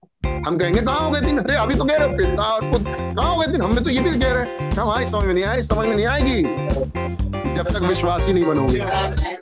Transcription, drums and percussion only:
0.24 kick, closed hi-hat
0.62 closed hi-hat
0.74 kick, snare, clap, closed hi-hat
1.12 snare, closed hi-hat
1.23 kick, closed hi-hat
1.61 closed hi-hat
1.73 kick, snare, clap, closed hi-hat
2.11 closed hi-hat
2.23 kick, closed hi-hat
2.49 open hi-hat
2.62 closed hi-hat
2.73 kick, snare, clap, closed hi-hat
2.98 open hi-hat
3.12 closed hi-hat
3.22 kick, snare
3.37 snare
3.61 snare
3.72 kick, snare
3.87 snare
3.98 snare
4.11 snare
4.22 kick, crash
4.35 closed hi-hat
4.47 open hi-hat
4.60 closed hi-hat
4.71 kick, snare, clap
4.85 closed hi-hat
4.96 open hi-hat
5.10 snare, closed hi-hat
5.20 kick, closed hi-hat
5.34 closed hi-hat
5.46 open hi-hat
5.58 closed hi-hat
5.71 kick, snare, clap
5.84 closed hi-hat
5.96 open hi-hat
6.09 closed hi-hat
6.20 kick, closed hi-hat
6.34 closed hi-hat
6.46 open hi-hat
6.59 closed hi-hat
6.70 kick, snare, clap
6.84 closed hi-hat
6.96 open hi-hat
7.09 snare, closed hi-hat
7.19 kick, closed hi-hat
7.33 closed hi-hat
7.44 open hi-hat
7.57 closed hi-hat
7.69 kick, snare, clap
7.82 closed hi-hat
7.94 open hi-hat
8.07 closed hi-hat
8.19 kick, closed hi-hat
8.32 closed hi-hat
8.44 open hi-hat
8.58 closed hi-hat
8.68 kick, snare, clap
8.82 closed hi-hat
8.93 open hi-hat
9.06 closed hi-hat
9.17 kick, closed hi-hat

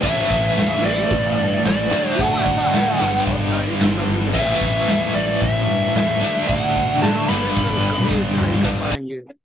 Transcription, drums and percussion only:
0.03 kick, crash
0.30 kick, open hi-hat
0.57 snare, open hi-hat
0.84 open hi-hat
1.11 kick, open hi-hat
1.38 open hi-hat
1.65 snare, open hi-hat
1.92 open hi-hat
2.19 kick, open hi-hat
2.46 kick, open hi-hat
2.73 snare, open hi-hat
3.00 open hi-hat
3.27 kick, open hi-hat
3.54 open hi-hat
3.80 snare, open hi-hat
4.08 open hi-hat
4.35 kick, crash
4.61 kick, open hi-hat
4.88 snare, open hi-hat
5.15 open hi-hat
5.42 kick, open hi-hat
5.69 open hi-hat
5.95 snare, open hi-hat
6.22 open hi-hat
6.49 kick, open hi-hat
6.76 kick, open hi-hat
7.03 snare, open hi-hat
7.30 open hi-hat
7.57 kick
7.70 kick
7.98 mid tom
8.11 kick
8.38 floor tom
8.52 snare
8.65 kick, ride
8.92 kick, ride

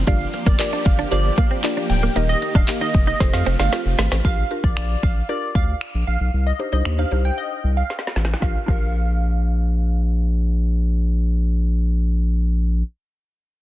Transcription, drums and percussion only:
0.07 kick, closed hi-hat, shaker
0.20 shaker
0.33 closed hi-hat, shaker
0.46 kick, shaker
0.60 clap, closed hi-hat, shaker
0.73 shaker
0.85 kick, closed hi-hat
0.99 shaker
1.12 closed hi-hat, shaker
1.25 shaker
1.38 kick, closed hi-hat
1.51 shaker
1.64 clap, closed hi-hat, shaker
1.77 shaker
1.90 open hi-hat, shaker
2.03 shaker
2.16 closed hi-hat, shaker
2.29 shaker
2.42 closed hi-hat, shaker
2.55 kick, shaker
2.68 clap, closed hi-hat, shaker
2.81 shaker
2.94 kick, closed hi-hat
3.07 shaker
3.20 kick, snare, closed hi-hat, shaker
3.33 snare, shaker
3.47 closed hi-hat
3.59 snare, shaker
3.72 snare, closed hi-hat, shaker
3.86 shaker
3.98 snare, open hi-hat, shaker
4.12 snare, shaker
4.25 kick
4.64 kick
4.77 finger snap
5.03 kick
5.55 kick
5.81 finger snap
6.85 finger snap
7.90 snare
7.99 snare
8.07 snare
8.16 snare
8.25 snare
8.34 snare
8.42 kick, snare
8.68 kick, crash

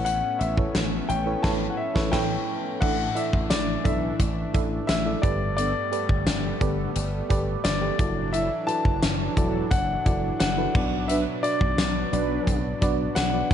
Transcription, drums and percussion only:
0.06 closed hi-hat
0.41 closed hi-hat
0.57 kick
0.75 snare, closed hi-hat
1.10 closed hi-hat
1.44 kick, snare, crash
1.96 kick, snare
2.13 kick, snare, crash
2.82 kick, crash
3.17 closed hi-hat
3.33 kick
3.50 snare, closed hi-hat, tambourine
3.85 kick, closed hi-hat
4.20 kick, closed hi-hat
4.54 kick, closed hi-hat
4.89 snare, closed hi-hat, tambourine
5.23 kick, closed hi-hat
5.58 closed hi-hat
5.93 closed hi-hat
6.09 kick
6.27 snare, closed hi-hat, tambourine
6.61 kick, closed hi-hat
6.96 closed hi-hat
7.30 kick, closed hi-hat
7.65 snare, closed hi-hat, tambourine
7.99 kick, closed hi-hat
8.34 closed hi-hat
8.69 closed hi-hat
8.85 kick
9.03 snare, closed hi-hat, tambourine
9.37 kick, closed hi-hat
9.71 kick, closed hi-hat
10.06 kick, closed hi-hat
10.40 snare, closed hi-hat, tambourine
10.75 kick, crash
11.09 closed hi-hat
11.44 closed hi-hat
11.61 kick
11.78 snare, closed hi-hat, tambourine
12.13 closed hi-hat
12.47 kick, closed hi-hat
12.82 kick, closed hi-hat
13.16 snare, closed hi-hat, tambourine

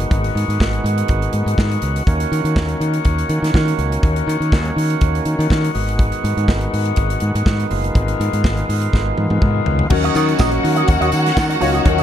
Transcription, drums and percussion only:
0.00 closed hi-hat
0.11 kick, closed hi-hat
0.24 closed hi-hat
0.37 closed hi-hat
0.50 closed hi-hat
0.60 kick, snare
0.73 closed hi-hat
0.86 closed hi-hat
0.98 closed hi-hat
1.08 kick, closed hi-hat
1.22 closed hi-hat
1.33 closed hi-hat
1.48 closed hi-hat
1.58 kick, snare
1.71 closed hi-hat
1.82 closed hi-hat
1.96 closed hi-hat
2.07 kick, closed hi-hat
2.20 closed hi-hat
2.33 closed hi-hat
2.45 closed hi-hat
2.56 kick, snare
2.68 closed hi-hat
2.81 closed hi-hat
2.94 closed hi-hat
3.05 kick, closed hi-hat
3.18 closed hi-hat
3.29 closed hi-hat
3.44 snare, closed hi-hat
3.54 kick, snare
3.68 closed hi-hat
3.79 closed hi-hat
3.92 closed hi-hat
4.03 kick, closed hi-hat
4.16 closed hi-hat
4.29 closed hi-hat
4.42 closed hi-hat
4.52 kick, snare
4.65 closed hi-hat
4.78 open hi-hat
4.90 closed hi-hat
5.01 kick, closed hi-hat
5.15 closed hi-hat
5.25 closed hi-hat
5.40 closed hi-hat
5.50 kick, snare
5.64 closed hi-hat
5.75 open hi-hat
5.89 closed hi-hat
5.99 kick, closed hi-hat
6.12 closed hi-hat
6.25 closed hi-hat
6.38 closed hi-hat
6.48 kick, snare
6.61 closed hi-hat
6.74 open hi-hat
6.85 closed hi-hat
6.96 kick, closed hi-hat
7.10 closed hi-hat
7.20 closed hi-hat
7.36 closed hi-hat
7.46 kick, snare
7.60 closed hi-hat
7.71 open hi-hat
7.84 closed hi-hat
7.95 kick, closed hi-hat
8.08 closed hi-hat
8.21 closed hi-hat
8.33 closed hi-hat
8.44 kick, snare
8.57 closed hi-hat
8.70 open hi-hat
8.82 closed hi-hat
8.93 kick, snare
9.18 high tom
9.30 high tom
9.42 kick, mid tom
9.66 floor tom
9.79 floor tom
9.90 kick, crash
10.03 closed hi-hat
10.15 closed hi-hat, tambourine
10.29 closed hi-hat
10.39 kick, snare, tambourine
10.51 closed hi-hat
10.65 open hi-hat, tambourine
10.76 closed hi-hat
10.88 kick, closed hi-hat, tambourine
11.02 closed hi-hat
11.12 closed hi-hat, tambourine
11.26 snare, closed hi-hat
11.37 kick, snare, tambourine
11.50 closed hi-hat
11.61 open hi-hat, tambourine
11.75 closed hi-hat
11.85 kick, closed hi-hat
11.98 closed hi-hat

